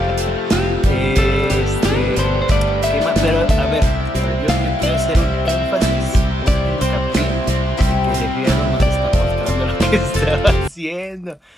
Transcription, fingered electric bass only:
Already playing: F1
0.52 F1
0.84 G1
1.17 G1
1.51 G1
1.85 G1
2.17 G1
2.50 G1
3.16 G1
3.49 D2
3.82 C2
4.15 C2
4.48 C2
4.82 C2
5.15 C2
5.82 C2
6.15 C2
6.48 C2
6.81 C2
7.15 C2
7.47 C2
7.80 C2
8.49 C2
8.81 C2
9.13 F1
9.48 F1
9.80 F1
10.15 F1
10.47 F1

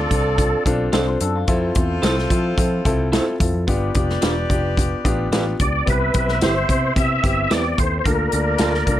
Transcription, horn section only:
Already playing: F4 A4 D5
1.47 F4 A4 C5
3.67 G4 B4 D5
5.86 C4 E4 E5
8.06 A#3 D4 D5

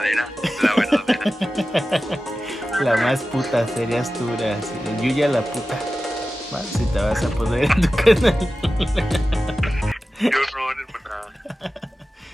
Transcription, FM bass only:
0.37 A#1
0.73 A#1
1.08 G#1
1.44 G#1
1.79 G#1
2.26 G#1
2.62 F1
2.97 F1
3.33 F1
3.68 F1
4.28 F1
5.22 D#1
6.75 A#1
7.11 A#1
7.46 A#1
7.93 A#1
8.29 A#1
8.64 G#1
9.00 G#1
9.35 G#1
9.82 G#2

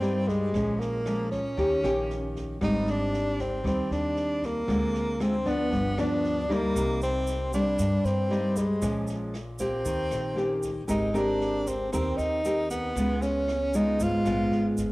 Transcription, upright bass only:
Already playing: G2
0.54 A#1
1.57 D#2
1.84 A#1
2.61 G#1
3.65 D#2
3.91 D#2
4.68 D2
5.72 G1
5.98 D2
6.75 C2
7.79 G2
8.04 G2
8.82 A#1
9.85 D#2
10.11 A#1
10.89 G#1
11.93 D#2
12.18 D#2
12.96 C#2
14.00 G#1
14.26 A#1
14.52 G#1
14.78 G1

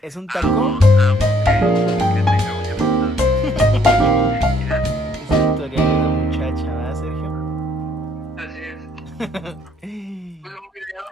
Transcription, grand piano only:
0.43 D#3 A#3 C4 G4
0.82 C5
1.21 D#5
1.47 F5
1.61 F3 A#3 D4 G#4
2.01 G5
2.27 G#5
2.79 D#3 A#3 C4 G4
3.19 C5
3.60 D#5
3.86 F5
3.99 D#3 A#3 C4 G4
4.43 F5
4.71 D#5
5.29 D#2 D#3 C4 G4 D#5
5.75 D#2 D#3 C4 G4 D#5

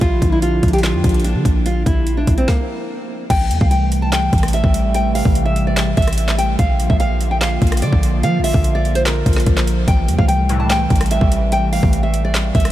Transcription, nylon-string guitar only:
0.01 F4
0.32 E4
0.42 F4
0.73 G4
0.83 F4
1.25 D4
1.66 F4
1.86 E4
2.17 D4
2.38 C4
2.48 A#3
3.30 G5
3.61 F5
3.71 G5
4.02 A5
4.13 G5
4.54 E5
4.95 G5
5.15 F5
5.45 E5
5.67 D5
5.97 E5
6.38 G5
6.59 F5
6.90 E5
7.00 F5
7.31 G5
7.41 F5
7.82 D5
8.24 F5
8.44 E5
8.75 D5
8.95 C5
9.06 A#4
9.88 G5
10.19 F5
10.28 G5
10.60 A5
10.71 G5
11.11 E5
11.52 G5
11.73 F5
12.03 E5
12.25 D5
12.55 E5

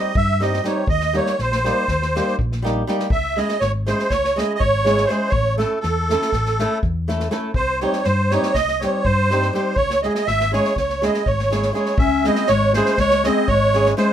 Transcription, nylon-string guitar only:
Already playing: G3 C4 D#4 G4
0.40 G3 C4 D#4 G4
0.64 G3 C4 D#4 G4
1.13 G3 A#3 D#4 G4
1.64 G3 A#3 D#4 G4
2.15 G3 A#3 D#4 G4
2.62 G3 A#3 D#4 G4
2.87 G3 A#3 D#4 G4
3.36 G#3 C#4 E4 G#4
3.86 G#3 C#4 E4 G#4
4.36 G#3 C#4 E4 G#4
4.85 G#3 C#4 E4 G#4
5.09 G#3 C#4 E4 G#4
5.58 A3 C#4 E4 A4
6.10 A3 C#4 E4 A4
6.60 A3 C#4 E4 A4
7.08 A3 C#4 E4 A4
7.31 A3 C#4 E4 A4
7.81 G3 C4 D#4 G4
8.31 G3 C4 D#4 G4
8.82 G3 C4 D#4 G4
9.30 G3 C4 D#4 G4
9.53 G3 C4 D#4 G4
10.04 G#3 C#4 E4 G#4
10.52 G#3 C#4 E4 G#4
11.02 G#3 C#4 E4 G#4
11.50 G#3 C#4 E4 G#4
11.73 G#3 C#4 E4 G#4
12.25 G#3 C#4 E4 G#4
12.75 G#3 C#4 E4 G#4
13.24 G#3 C#4 E4 G#4
13.74 G#3 C#4 E4 G#4
13.97 G#3 C#4 E4 G#4

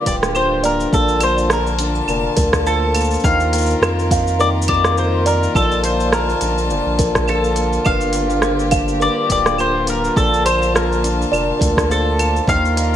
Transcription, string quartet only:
Already playing: D3 A#3 F4 G4
0.94 D3 A5
3.25 D#3 A#4
5.56 D3 A5
7.87 G4
10.17 A5
12.47 D#3 A#3 F4 A#4

